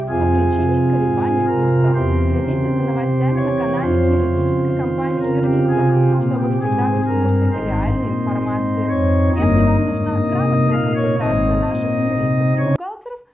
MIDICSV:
0, 0, Header, 1, 2, 480
1, 0, Start_track
1, 0, Key_signature, -4, "minor"
1, 0, Tempo, 933126
1, 46, Time_signature, 4, 2, 24, 8
1, 3405, Tempo, 917431
1, 6617, End_track
2, 0, Start_track
2, 0, Title_t, "Pipe organ"
2, 0, Program_c, 0, 19
2, 44, Note_on_c, 0, 68, 80
2, 45, Note_on_c, 0, 65, 40
2, 47, Note_on_c, 0, 53, 57
2, 47, Note_on_c, 0, 60, 40
2, 48, Note_on_c, 0, 41, 51
2, 253, Note_off_c, 0, 41, 0
2, 253, Note_off_c, 0, 53, 0
2, 280, Note_on_c, 0, 48, 53
2, 488, Note_off_c, 0, 48, 0
2, 527, Note_on_c, 0, 44, 52
2, 730, Note_off_c, 0, 44, 0
2, 746, Note_off_c, 0, 68, 0
2, 759, Note_on_c, 0, 48, 54
2, 759, Note_on_c, 0, 70, 84
2, 964, Note_off_c, 0, 48, 0
2, 964, Note_off_c, 0, 70, 0
2, 983, Note_off_c, 0, 65, 0
2, 984, Note_off_c, 0, 60, 0
2, 1001, Note_on_c, 0, 60, 47
2, 1002, Note_on_c, 0, 52, 59
2, 1003, Note_on_c, 0, 40, 63
2, 1003, Note_on_c, 0, 72, 94
2, 1004, Note_on_c, 0, 67, 44
2, 1206, Note_off_c, 0, 52, 0
2, 1207, Note_off_c, 0, 40, 0
2, 1237, Note_on_c, 0, 49, 52
2, 1444, Note_off_c, 0, 49, 0
2, 1486, Note_on_c, 0, 48, 58
2, 1691, Note_off_c, 0, 48, 0
2, 1705, Note_off_c, 0, 72, 0
2, 1730, Note_on_c, 0, 52, 50
2, 1731, Note_on_c, 0, 73, 83
2, 1934, Note_off_c, 0, 52, 0
2, 1934, Note_off_c, 0, 73, 0
2, 1945, Note_off_c, 0, 60, 0
2, 1947, Note_off_c, 0, 67, 0
2, 1963, Note_on_c, 0, 65, 38
2, 1965, Note_on_c, 0, 41, 51
2, 1965, Note_on_c, 0, 53, 58
2, 1966, Note_on_c, 0, 72, 86
2, 1969, Note_on_c, 0, 60, 42
2, 2169, Note_off_c, 0, 41, 0
2, 2169, Note_off_c, 0, 53, 0
2, 2210, Note_on_c, 0, 49, 53
2, 2410, Note_off_c, 0, 49, 0
2, 2445, Note_on_c, 0, 51, 51
2, 2646, Note_off_c, 0, 51, 0
2, 2659, Note_off_c, 0, 72, 0
2, 2683, Note_on_c, 0, 70, 80
2, 2684, Note_on_c, 0, 49, 55
2, 2784, Note_off_c, 0, 70, 0
2, 2800, Note_on_c, 0, 67, 78
2, 2886, Note_off_c, 0, 49, 0
2, 2902, Note_off_c, 0, 67, 0
2, 2924, Note_on_c, 0, 48, 61
2, 2927, Note_on_c, 0, 68, 95
2, 3027, Note_off_c, 0, 68, 0
2, 3042, Note_on_c, 0, 67, 89
2, 3128, Note_off_c, 0, 48, 0
2, 3144, Note_off_c, 0, 67, 0
2, 3157, Note_off_c, 0, 65, 0
2, 3167, Note_on_c, 0, 65, 88
2, 3168, Note_on_c, 0, 46, 60
2, 3268, Note_off_c, 0, 65, 0
2, 3282, Note_on_c, 0, 67, 88
2, 3370, Note_off_c, 0, 46, 0
2, 3384, Note_off_c, 0, 67, 0
2, 3403, Note_on_c, 0, 68, 88
2, 3406, Note_on_c, 0, 44, 60
2, 3609, Note_off_c, 0, 68, 0
2, 3611, Note_off_c, 0, 44, 0
2, 3642, Note_on_c, 0, 43, 58
2, 3644, Note_on_c, 0, 70, 91
2, 3847, Note_off_c, 0, 43, 0
2, 3848, Note_off_c, 0, 70, 0
2, 3865, Note_off_c, 0, 60, 0
2, 3878, Note_on_c, 0, 44, 61
2, 3878, Note_on_c, 0, 72, 83
2, 3879, Note_on_c, 0, 60, 43
2, 3881, Note_on_c, 0, 63, 40
2, 3882, Note_on_c, 0, 32, 60
2, 4084, Note_off_c, 0, 44, 0
2, 4087, Note_off_c, 0, 32, 0
2, 4116, Note_on_c, 0, 46, 56
2, 4324, Note_off_c, 0, 46, 0
2, 4357, Note_on_c, 0, 44, 67
2, 4565, Note_off_c, 0, 44, 0
2, 4580, Note_off_c, 0, 72, 0
2, 4594, Note_on_c, 0, 41, 58
2, 4596, Note_on_c, 0, 73, 90
2, 4802, Note_off_c, 0, 41, 0
2, 4803, Note_off_c, 0, 73, 0
2, 4821, Note_off_c, 0, 60, 0
2, 4821, Note_off_c, 0, 63, 0
2, 4840, Note_on_c, 0, 31, 60
2, 4841, Note_on_c, 0, 63, 48
2, 4842, Note_on_c, 0, 43, 68
2, 4842, Note_on_c, 0, 75, 115
2, 4844, Note_on_c, 0, 58, 48
2, 5045, Note_off_c, 0, 31, 0
2, 5046, Note_off_c, 0, 43, 0
2, 5077, Note_on_c, 0, 44, 59
2, 5283, Note_off_c, 0, 44, 0
2, 5312, Note_on_c, 0, 48, 74
2, 5519, Note_off_c, 0, 48, 0
2, 5539, Note_off_c, 0, 75, 0
2, 5553, Note_on_c, 0, 46, 59
2, 5553, Note_on_c, 0, 77, 105
2, 5658, Note_off_c, 0, 77, 0
2, 5674, Note_on_c, 0, 73, 93
2, 5759, Note_off_c, 0, 46, 0
2, 5777, Note_off_c, 0, 63, 0
2, 5778, Note_off_c, 0, 73, 0
2, 5779, Note_off_c, 0, 58, 0
2, 5802, Note_on_c, 0, 63, 49
2, 5803, Note_on_c, 0, 32, 66
2, 5803, Note_on_c, 0, 60, 45
2, 5804, Note_on_c, 0, 44, 66
2, 5804, Note_on_c, 0, 75, 97
2, 6005, Note_off_c, 0, 32, 0
2, 6006, Note_off_c, 0, 44, 0
2, 6043, Note_on_c, 0, 46, 62
2, 6247, Note_off_c, 0, 46, 0
2, 6284, Note_on_c, 0, 48, 65
2, 6488, Note_off_c, 0, 48, 0
2, 6503, Note_off_c, 0, 75, 0
2, 6526, Note_on_c, 0, 49, 54
2, 6526, Note_on_c, 0, 73, 100
2, 6617, Note_off_c, 0, 49, 0
2, 6617, Note_off_c, 0, 60, 0
2, 6617, Note_off_c, 0, 63, 0
2, 6617, Note_off_c, 0, 73, 0
2, 6617, End_track
0, 0, End_of_file